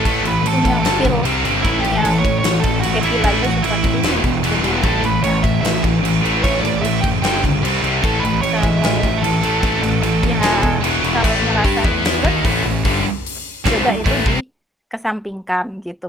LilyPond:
<<
  \new Staff \with { instrumentName = "Lead electric guitar" } { \time 4/4 \key e \dorian \tempo 4 = 150 a'8 b'8 a'4. r4. | e'8 g'8 a'8 cis''8 cis''8 a'8 fis'8 e'8 | e'8 fis'8 e'4. r4. | a'8 b'8 cis''8 e''8 e''8 r4. |
cis''8 d''8 e''8 g''8 g''8 r4. | a'8 b'8 cis''8 e''4 e''8 a'4~ | a'2. r4 | r1 |
r1 | }
  \new Staff \with { instrumentName = "Distorted electric guitar" } { \clef bass \time 4/4 \key e \dorian <a, e a>8 <a, e>8 <a, e>8 <a, e>8 <g, d g>8 <g, d>8 <c g c'>8 <c g c'>8 | <a, e a>8 <a, e>8 <a, e>8 <a, e>8 <a, e>8 <a, e>8 <a, e>8 <a, e a>8 | <a, e a>8 <a, e>8 <a, e>8 <a, e>8 <e, b, e>8 <e, b,>8 <e, b, e>8 <e, b, e>8 | <a, e a>8 <a, e>8 <a, e>8 <a, e>8 <a, e>8 <a, e>8 <a, e>8 <a, e a>8 |
<a, e a>8 <a, e>8 <a, e>8 <a, e>8 <g, d g>8 <g, d>8 <c g c'>8 <c g c'>8 | <a, e a>8 <a, e>8 <a, e>8 <a, e>8 <a, e>8 <a, e>8 <a, e>8 <a, e a>8 | <a, e a>8 <a, e>8 <a, e>8 <a, e>8 <e, b, e>8 <e, b,>8 <e, b, e>8 <e, b, e>8 | <a, e a>4 <g d' g'>8 <e b e'>4 <dis bes dis'>8 <a, e a>8 <a, e>8 |
<g, d g>8 r4. <c g c'>8 r8 <a, e a>8 <c g c'>8 | }
  \new Staff \with { instrumentName = "Overdriven electric guitar" } { \clef bass \time 4/4 \key e \dorian <a, e a>8 <a, e>8 <a, e>8 <a, e>8 <g, d g>8 <g, d>8 <c g c'>8 <c g c'>8 | <a, e a>8 <a, e>8 <a, e>8 <a, e>8 <a, e>8 <a, e>8 <a, e>8 <a, e a>8 | <a, e a>8 <a, e>8 <a, e>8 <a, e>8 <e, b, e>8 <e, b,>8 <e, b, e>8 <e, b, e>8 | <a, e a>8 <a, e>8 <a, e>8 <a, e>8 <a, e>8 <a, e>8 <a, e>8 <a, e a>8 |
<a, e a>8 <a, e>8 <a, e>8 <a, e>8 <g, d g>8 <g, d>8 <c g c'>8 <c g c'>8 | <a, e a>8 <a, e>8 <a, e>8 <a, e>8 <a, e>8 <a, e>8 <a, e>8 <a, e a>8 | <a, e a>8 <a, e>8 <a, e>8 <a, e>8 <e, b, e>8 <e, b,>8 <e, b, e>8 <e, b, e>8 | <a, e a>4 <g d' g'>8 <e b e'>4 <dis bes dis'>8 <a, e a>8 <a, e>8 |
<g, d g>8 r4. <c g c'>8 r8 <a, e a>8 <c g c'>8 | }
  \new Staff \with { instrumentName = "Picked electric bass" } { \clef bass \time 4/4 \key e \dorian a,,8 a,,8 a,,8 a,,8 g,,8 b,,8 c,8 g,,8 | a,,8 a,,8 a,,8 a,,8 a,,8 a,,8 a,,4 | a,,8 a,,8 a,,8 a,,8 e,,8 e,,8 e,,8 e,,8 | a,,8 a,,8 a,,8 a,,8 a,,8 a,,8 a,,4 |
a,,8 a,,8 a,,8 fis,,8 g,,8 cis,8 c,8 c,8 | a,,8 a,,8 a,,8 a,,8 a,,8 a,,8 a,,4 | a,,8 a,,8 a,,8 a,,8 e,,8 e,,8 e,,8 e,,8 | a,,4 g,8 e,4 dis,8 a,,8 a,,8 |
g,,8 r4. c,8 r8 a,,8 c,8 | }
  \new DrumStaff \with { instrumentName = "Drums" } \drummode { \time 4/4 <cymc bd>8 cymc8 cymc8 <cymc bd>8 <cymc sn>8 <cymc bd>8 cymc8 cymc8 | <cymc bd>8 cymc8 cymc8 <cymc bd>8 <cymc sn>8 <cymc bd>8 cymc8 cymc8 | <cymc bd>8 cymc8 cymc8 <cymc bd>8 <cymc sn>8 <cymc bd>8 cymc8 cymc8 | <cymc bd>8 cymc8 cymc8 <cymc bd>8 <cymc sn>16 sn16 <cymc bd>8 cymc8 cymc8 |
<cymc bd>8 cymc8 cymc8 <cymc bd>8 <cymc sn>16 sn16 <cymc bd>8 cymc8 cymc8 | <cymc bd>8 cymc8 cymc8 <cymc bd>8 <cymc sn>8 <cymc bd>8 cymc8 cymc8 | <cymc bd>8 cymc8 cymc8 <cymc bd>8 <cymc sn>8 <cymc bd>8 cymc8 cymc8 | <cymc bd>4 <hho bd>8 bd8 <hho sn>8 bd8 <hho bd>4 |
<hho bd>4 hho4 <hho bd sn>4 <hho bd>8 bd8 | }
>>